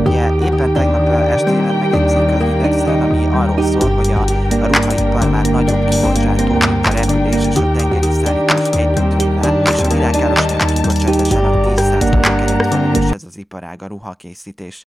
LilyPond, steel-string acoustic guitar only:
\new Staff \with { instrumentName = "Steel-string acoustic guitar" } { \time 4/4 \key g \minor \tempo 4 = 128 g'8. fis'16 g'8 d'4. c'8 r8 | d'8. c'16 bes8 d'8 ees'4. g'8 | g'8. fis'16 g'8 d'4. c'8 r8 | d'8. c'16 bes8 c'4. d'8 r8 |
g'8. fis'16 g'8 d'4. c'8 r8 | d'8. c'16 bes8 d'8 ees'4. g'8 | g'8. fis'16 g'8 d'4. c'8 r8 | }